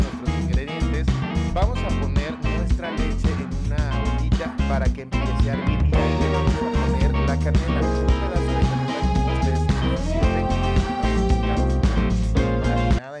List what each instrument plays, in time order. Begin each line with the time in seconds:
0.00 muted clean electric guitar stroke, kick, snare, clap, muted conga
0.13 muted clean electric guitar stroke, closed hi-hat, high conga
0.25 fingered electric bass D#2, clean electric guitar E3 A#3 D#4 G#4, open hi-hat
0.40 muted clean electric guitar stroke, closed hi-hat, low conga
0.53 muted clean electric guitar stroke, kick, closed hi-hat, high conga
0.68 clean electric guitar E3 A#3 D#4 G#4, closed hi-hat
0.80 fingered electric bass C2, clean electric guitar E3 A#3 D#4 A#4, closed hi-hat, muted conga, high conga
0.94 muted clean electric guitar stroke, closed hi-hat
1.08 fingered electric bass C3, muted clean electric guitar stroke, kick, snare, clap
1.22 clean electric guitar E3 A#3 D#4 G#4, high conga, low conga
1.35 fingered electric bass D#2, clean electric guitar E3 A#3 D#4 G#4, open hi-hat, muted conga, low conga
1.48 fingered electric bass E1, muted clean electric guitar stroke, closed hi-hat
1.62 fingered electric bass F1, muted clean electric guitar stroke, kick, closed hi-hat, muted conga
1.75 clean electric guitar A3 D#4 G4 C5
1.89 fingered electric bass F1, clean electric guitar A3 D#4 G4 C5, closed hi-hat, muted conga, high conga
2.02 muted clean electric guitar stroke, closed hi-hat
2.16 muted clean electric guitar stroke, kick, snare, clap
2.29 muted clean electric guitar stroke, high conga
2.42 fingered electric bass A1, clean electric guitar A3 D#4 G4 C5, open hi-hat
2.57 muted clean electric guitar stroke, closed hi-hat, low conga
2.69 muted clean electric guitar stroke, kick, closed hi-hat, muted conga, high conga
2.84 clean electric guitar A3 D#4 G4 C5
2.97 fingered electric bass F1, clean electric guitar A3 D#4 G4 D#5, snare, closed hi-hat, muted conga, high conga
3.10 muted clean electric guitar stroke, closed hi-hat
3.24 fingered electric bass F2, muted clean electric guitar stroke, kick, snare, clap, muted conga
3.38 muted clean electric guitar stroke, closed hi-hat, high conga, low conga
3.51 fingered electric bass F1, open hi-hat, muted conga, low conga
3.64 fingered electric bass A1, muted clean electric guitar stroke, closed hi-hat
3.78 fingered electric bass A#1, muted clean electric guitar stroke, kick, closed hi-hat, muted conga
3.91 clean electric guitar G#3 C#4 F4 C5, closed hi-hat
4.05 fingered electric bass A#1, clean electric guitar G#3 C#4 F4 C5, closed hi-hat, high conga
4.18 muted clean electric guitar stroke, closed hi-hat
4.32 muted clean electric guitar stroke, kick, snare, clap, muted conga
4.45 muted clean electric guitar stroke, high conga
4.58 fingered electric bass C#2, clean electric guitar G#3 C#4 F4 C5, open hi-hat, muted conga
4.72 muted clean electric guitar stroke, closed hi-hat, low conga
4.85 muted clean electric guitar stroke, kick, closed hi-hat, muted conga, high conga
4.98 muted clean electric guitar stroke
5.12 fingered electric bass A#1, clean electric guitar G#3 C#4 F4 C#5, closed hi-hat, high conga
5.26 clean electric guitar G#3 C#4 F4 C5, closed hi-hat
5.40 fingered electric bass A#2, kick, snare
5.53 clean electric guitar G#3 C#4 F4 C5, high conga, low conga
5.66 fingered electric bass A#1, clean electric guitar G#3 C#4 F4 C5, mid tom, muted conga, low conga
5.80 fingered electric bass D2, muted clean electric guitar stroke, floor tom
5.92 fingered electric bass D#2, grand piano A#3 D#4 F4 G4 C#5, clean electric guitar A#3 D#4 G4 C#5, string section A#4 A#5, kick, crash
6.20 fingered electric bass D#2, clean electric guitar A#3 D#4 G4 C#5, closed hi-hat, muted conga, high conga
6.33 clean electric guitar A#3 D#4 G4 C#5, closed hi-hat
6.47 kick, snare, clap, closed hi-hat, muted conga
6.60 muted clean electric guitar stroke, high conga
6.73 fingered electric bass C#2, clean electric guitar A#3 D#4 G4 C#5, open hi-hat, muted conga
6.86 muted clean electric guitar stroke, closed hi-hat, low conga
7.00 fingered electric bass C#2, muted clean electric guitar stroke, kick, closed hi-hat, muted conga, high conga
7.14 clean electric guitar A#3 D#4 G4 C#5
7.28 fingered electric bass D#2, muted clean electric guitar stroke, closed hi-hat, muted conga, high conga
7.41 muted clean electric guitar stroke, closed hi-hat
7.54 fingered electric bass C#2, muted clean electric guitar stroke, kick, snare, clap, closed hi-hat
7.68 clean electric guitar A#3 D#4 G4 C#5, high conga, low conga
7.80 fingered electric bass C2, grand piano A#3 D#4 E4 G#4 C5, string section G#4 G#5, muted clean electric guitar stroke, open hi-hat, muted conga, low conga
7.95 muted clean electric guitar stroke, closed hi-hat
8.08 clean electric guitar C4 E4 A#4 D#5, kick, closed hi-hat
8.34 fingered electric bass C2, clean electric guitar C4 E4 A#4 D#5, closed hi-hat, high conga
8.48 clean electric guitar C4 E4 A#4 D#5, closed hi-hat
8.62 fingered electric bass C3, kick, snare, clap, closed hi-hat
8.75 muted clean electric guitar stroke, closed hi-hat, high conga
8.88 clean electric guitar C4 E4 A#4 D#5, open hi-hat, muted conga
9.01 fingered electric bass C2, muted clean electric guitar stroke, closed hi-hat, low conga
9.15 fingered electric bass C2, muted clean electric guitar stroke, kick, closed hi-hat, muted conga, high conga
9.28 clean electric guitar C4 E4 A#4 D#5
9.42 fingered electric bass D#2, muted clean electric guitar stroke, snare, closed hi-hat, high conga
9.55 muted clean electric guitar stroke, closed hi-hat
9.69 fingered electric bass C2, muted clean electric guitar stroke, kick, snare, clap, closed hi-hat, muted conga
9.82 clean electric guitar C4 E4 A#4 D#5, closed hi-hat, high conga, low conga
9.87 string section C4 C5
9.96 fingered electric bass E1, string section C#4 C#5, muted clean electric guitar stroke, open hi-hat, muted conga, low conga
10.05 string section D#4 D#5
10.10 muted clean electric guitar stroke, closed hi-hat
10.14 string section E4 E5
10.21 fingered electric bass F1, grand piano A3 D#4 F4 G4 C5, clean electric guitar A3 D#4 G4 C5, string section G4 G5, kick, closed hi-hat, muted conga
10.49 fingered electric bass F1, clean electric guitar A3 D#4 G4 C5, closed hi-hat, muted conga, high conga
10.63 clean electric guitar A3 D#4 G4 C5, closed hi-hat
10.76 kick, snare, clap, closed hi-hat, muted conga
10.89 muted clean electric guitar stroke, high conga
11.03 fingered electric bass A1, clean electric guitar A3 D#4 G4 C5, open hi-hat, muted conga
11.16 muted clean electric guitar stroke, closed hi-hat, low conga
11.29 fingered electric bass A1, muted clean electric guitar stroke, kick, closed hi-hat, muted conga, high conga
11.43 clean electric guitar A3 D#4 G4 C5
11.56 fingered electric bass C2, grand piano A3 D#4 F4 G4 C5, muted clean electric guitar stroke, closed hi-hat, muted conga, high conga
11.69 muted clean electric guitar stroke, closed hi-hat
11.83 fingered electric bass A1, muted clean electric guitar stroke, kick, snare, clap, closed hi-hat, muted conga
11.96 clean electric guitar A3 D#4 G4 C5, closed hi-hat, high conga, low conga
12.09 fingered electric bass A1, muted clean electric guitar stroke, open hi-hat, muted conga, low conga
12.23 muted clean electric guitar stroke, closed hi-hat
12.35 fingered electric bass A#1, clean electric guitar G#3 C#4 F4 C5, grand piano A#3 C#4 F4 G#4 C5, string section F4 F5, kick, closed hi-hat, muted conga
12.63 fingered electric bass A#1, clean electric guitar G#3 C#4 F4 C5, closed hi-hat, high conga
12.76 clean electric guitar G#3 C#4 F4 C5, closed hi-hat
12.91 kick, snare, clap, closed hi-hat, muted conga